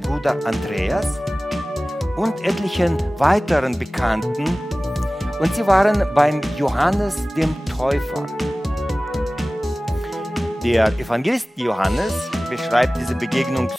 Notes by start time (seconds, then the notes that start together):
Already playing: A3
0.04 D2 D3 F#4 B4, kick, closed hi-hat
0.29 D3 A4, closed hi-hat
0.41 closed hi-hat
0.53 D2, snare, closed hi-hat
0.78 D2 D5, kick, closed hi-hat
0.90 D2, closed hi-hat
1.02 D2, kick, closed hi-hat
1.27 D2 D5, kick, closed hi-hat
1.40 closed hi-hat
1.52 D2, snare, closed hi-hat
1.76 D2 C#5, closed hi-hat
1.89 closed hi-hat
2.01 E2 E3 G#3 B4, kick, closed hi-hat
2.25 E3, closed hi-hat
2.38 closed hi-hat
2.50 E2 G#4, snare, closed hi-hat
2.74 E2, closed hi-hat
2.87 E2, closed hi-hat
2.99 E2, kick, closed hi-hat
3.24 E2, closed hi-hat
3.36 closed hi-hat
3.49 D2, snare, closed hi-hat
3.73 E2, closed hi-hat
3.86 closed hi-hat
3.98 B1 D3 B3 A4 B4, kick, closed hi-hat
4.22 B2 A4, closed hi-hat
4.35 closed hi-hat
4.47 B1, snare, closed hi-hat
4.71 B1 D5, kick, closed hi-hat
4.84 B1, closed hi-hat
4.96 B1, kick, closed hi-hat
5.21 B1 D5, kick, closed hi-hat
5.33 closed hi-hat
5.45 B1 D5, snare, closed hi-hat
5.70 B1 D5, open hi-hat
5.82 closed hi-hat
5.94 B1 G#4, kick, closed hi-hat
6.19 B2, closed hi-hat
6.31 closed hi-hat
6.44 B1, snare, closed hi-hat
6.68 B1, closed hi-hat
6.80 B1, closed hi-hat
6.93 B1, kick, closed hi-hat
7.17 B1, closed hi-hat
7.30 closed hi-hat
7.42 A1, snare, closed hi-hat
7.67 B1, kick, open hi-hat
7.79 closed hi-hat
7.91 D2 A3 F#4 B4, kick, closed hi-hat
8.16 D3 A4, closed hi-hat
8.28 closed hi-hat
8.40 D2, snare, closed hi-hat
8.65 D2 C#5, kick, closed hi-hat
8.77 D2, closed hi-hat
8.89 D2 B4, kick, closed hi-hat
9.14 D2, kick, closed hi-hat
9.26 closed hi-hat
9.38 D2 A4, snare, closed hi-hat
9.63 D2 G#4, open hi-hat
9.76 closed hi-hat
9.88 E2 E3 G#3, kick, closed hi-hat
10.12 E3, closed hi-hat
10.25 closed hi-hat
10.37 E2, snare, closed hi-hat
10.61 E2, closed hi-hat
10.74 E2, closed hi-hat
10.86 kick, snare
11.60 B4
11.85 E2 E3 B3 G#5, kick, closed hi-hat, crash
11.97 closed hi-hat
12.09 E2 D5, closed hi-hat
12.22 closed hi-hat
12.34 E2 E5, snare, closed hi-hat
12.46 closed hi-hat
12.58 E3 E5, closed hi-hat
12.71 closed hi-hat
12.83 kick, closed hi-hat
12.95 E2, closed hi-hat
13.07 E2, closed hi-hat
13.20 closed hi-hat
13.32 E2 C#5, snare, closed hi-hat
13.44 closed hi-hat
13.57 F#2 F#3 A3, closed hi-hat
13.69 closed hi-hat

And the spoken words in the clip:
Bruder Andreas und etlichen weiteren Bekannten. Und sie waren beim Johannes dem Täufer. Der Evangelist Johannes beschreibt diese Begegnung